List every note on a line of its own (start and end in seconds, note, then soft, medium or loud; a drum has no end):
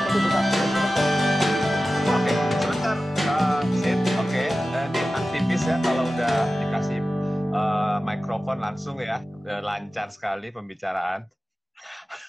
0.00 0.94 G3 medium
0.00 0.20 C4 soft
0.00 0.95 C4 medium
0.00 0.19 E4 medium
0.00 0.95 E4 medium
0.00 0.17 G4 medium
0.00 0.10 D5 medium
0.09 0.27 C2 loud
0.09 0.38 E5 loud
0.09 kick medium
0.09 ride medium
0.18 0.28 C4 soft
0.18 0.30 E4 soft
0.18 0.30 G4 medium
0.29 0.86 C2 medium
0.29 0.50 G3 medium
0.29 0.51 C4 medium
0.29 0.77 E4 medium
0.29 0.51 E4 medium
0.29 0.78 G4 medium
0.29 0.52 G4 medium
0.29 0.78 C5 medium
0.29 0.78 E5 medium
0.29 kick medium
0.29 ride medium
0.41 0.72 G5 loud
0.51 0.85 C3 medium
0.51 0.85 G3 medium
0.51 0.85 C4 medium
0.51 0.85 E4 medium
0.51 0.84 G4 medium
0.51 snare loud
0.51 ride loud
0.74 0.83 C5 medium
0.74 0.81 E5 medium
0.74 2.47 G5 loud
0.74 ride medium
0.85 0.96 C4 medium
0.85 0.97 E4 medium
0.85 0.96 G4 medium
0.95 1.52 G1 medium
0.95 1.18 G2 medium
0.95 1.18 D3 medium
0.95 1.16 G3 medium
0.95 2.71 A3 medium
0.95 2.71 B3 medium
0.95 1.17 B3 medium
0.95 1.18 D4 loud
0.95 2.71 G4 medium
0.95 1.12 G4 medium
0.95 1.12 A4 medium
0.95 1.19 A4 medium
0.95 1.12 B4 medium
0.95 1.12 D5 medium
0.95 kick loud
0.95 ride loud
1.17 1.40 G3 medium
1.17 1.40 B3 medium
1.17 1.41 D4 medium
1.17 1.81 G4 medium
1.17 1.81 A4 medium
1.17 1.41 A4 medium
1.17 1.81 B4 medium
1.17 1.81 D5 medium
1.17 ride medium
1.40 1.51 G2 medium
1.40 1.51 D3 medium
1.40 1.52 G3 medium
1.40 1.52 B3 medium
1.40 1.51 D4 medium
1.40 1.50 A4 medium
1.40 1.62 G5 medium
1.40 snare loud
1.40 ride loud
1.51 1.60 G3 medium
1.51 1.61 B3 medium
1.51 1.62 D4 medium
1.51 1.62 A4 medium
1.61 1.81 G1 medium
1.61 1.73 G3 medium
1.61 1.73 B3 medium
1.61 1.73 D4 medium
1.61 1.71 A4 medium
1.61 2.06 E5 medium
1.61 kick medium
1.61 ride medium
1.72 1.96 G3 medium
1.72 1.95 B3 medium
1.72 1.94 D4 medium
1.72 1.93 A4 medium
1.85 2.03 G1 loud
1.85 kick medium
1.85 ride medium
1.94 2.04 G3 medium
1.94 2.04 B3 medium
1.94 2.06 D4 medium
1.94 2.06 A4 medium
2.05 2.26 B1 medium
2.05 2.27 G3 medium
2.05 2.28 B3 medium
2.05 2.28 D4 medium
2.05 2.53 G4 medium
2.05 2.48 G4 medium
2.05 2.54 A4 medium
2.05 2.28 A4 medium
2.05 2.54 B4 medium
2.05 2.50 B4 medium
2.05 2.54 D5 medium
2.05 kick medium
2.05 ride medium
2.28 2.49 A1 medium
2.28 2.61 G2 medium
2.28 2.62 D3 loud
2.28 2.62 G3 loud
2.28 2.62 B3 loud
2.28 2.61 D4 loud
2.28 2.60 A4 loud
2.28 high tom medium
2.51 2.71 G1 medium
2.51 mid tom medium
2.61 2.72 G3 medium
2.61 2.72 B3 medium
2.61 2.73 D4 medium
2.61 2.73 A4 medium
2.61 floor tom loud
2.72 3.28 G1 medium
2.72 2.84 G2 medium
2.72 2.84 D3 medium
2.72 2.83 G3 medium
2.72 2.82 B3 medium
2.72 2.82 D4 loud
2.72 2.81 A4 loud
2.72 kick loud
2.72 open hi-hat medium
2.82 3.15 G3 soft
2.82 3.16 B3 soft
2.82 3.16 D4 medium
2.82 3.16 A4 medium
2.95 open hi-hat soft
3.16 3.39 G2 medium
3.16 3.39 D3 medium
3.16 3.37 G3 medium
3.16 3.38 B3 medium
3.16 3.39 D4 medium
3.16 3.40 A4 medium
3.16 snare loud
3.16 open hi-hat medium
3.38 3.49 B1 medium
3.38 3.50 G3 medium
3.38 3.50 B3 medium
3.38 3.50 D4 medium
3.38 3.48 A4 medium
3.38 kick medium
3.38 open hi-hat medium
3.50 3.73 G3 soft
3.50 3.72 B3 medium
3.50 3.72 D4 soft
3.50 3.71 A4 soft
3.62 3.80 B1 medium
3.62 kick medium
3.62 open hi-hat medium
3.72 3.81 G3 soft
3.72 3.82 B3 medium
3.72 3.83 D4 medium
3.72 3.83 A4 medium
3.82 4.39 B1 medium
3.82 4.04 G3 medium
3.82 4.05 B3 medium
3.82 4.05 D4 medium
3.82 4.05 A4 medium
3.82 kick medium
3.82 open hi-hat soft
4.04 4.16 G2 medium
4.04 4.17 D3 medium
4.04 4.17 G3 medium
4.04 4.16 B3 medium
4.04 4.15 D4 medium
4.04 4.14 A4 medium
4.04 snare loud
4.04 open hi-hat medium
4.16 4.26 G3 soft
4.16 4.28 B3 medium
4.16 4.28 D4 medium
4.16 4.27 A4 medium
4.27 4.39 G3 medium
4.27 4.39 B3 medium
4.27 4.39 D4 medium
4.27 4.38 A4 medium
4.27 open hi-hat soft
4.39 4.49 G3 soft
4.39 4.50 B3 medium
4.39 4.51 D4 medium
4.39 4.50 A4 medium
4.49 5.06 E1 loud
4.49 4.61 E3 medium
4.49 4.61 G3 medium
4.49 4.62 B3 medium
4.49 4.62 E4 medium
4.49 4.60 G4 medium
4.49 kick loud
4.49 open hi-hat medium
4.62 4.94 B3 soft
4.62 4.94 E4 medium
4.62 4.95 G4 medium
4.73 open hi-hat soft
4.94 5.17 E3 medium
4.94 5.14 G3 medium
4.94 5.16 B3 medium
4.94 5.16 E4 medium
4.94 5.17 G4 medium
4.94 cross-stick loud
4.94 open hi-hat medium
5.15 5.26 E1 medium
5.15 5.27 G3 medium
5.15 5.28 B3 medium
5.15 5.28 E4 medium
5.15 5.26 G4 medium
5.15 kick medium
5.15 open hi-hat soft
5.27 5.51 B3 soft
5.27 5.50 E4 soft
5.27 5.48 G4 medium
5.39 5.62 B1 medium
5.39 kick medium
5.39 open hi-hat medium
5.50 5.60 B3 soft
5.50 5.61 E4 medium
5.50 5.61 G4 medium
5.60 6.17 E2 medium
5.60 5.83 G3 medium
5.60 5.84 B3 medium
5.60 5.84 E4 medium
5.60 5.84 G4 medium
5.60 kick medium
5.60 open hi-hat soft
5.83 5.95 E3 medium
5.83 5.95 G3 medium
5.83 5.95 B3 medium
5.83 5.93 E4 medium
5.83 5.92 G4 medium
5.83 cross-stick loud
5.83 open hi-hat medium
5.93 6.04 B3 soft
5.93 6.05 E4 soft
5.93 6.05 G4 medium
6.05 6.17 G3 medium
6.05 6.17 B3 medium
6.05 6.17 E4 medium
6.05 6.15 G4 medium
6.05 open hi-hat soft
6.17 6.29 B3 soft
6.17 6.29 E4 medium
6.17 6.28 G4 medium
6.23 10.00 G2 medium
6.23 10.04 D3 medium
6.28 10.01 G1 medium
6.28 10.07 A3 medium
6.28 kick medium
6.28 floor tom medium
6.33 10.09 B3 medium
6.33 10.11 D4 medium
6.38 10.14 G4 medium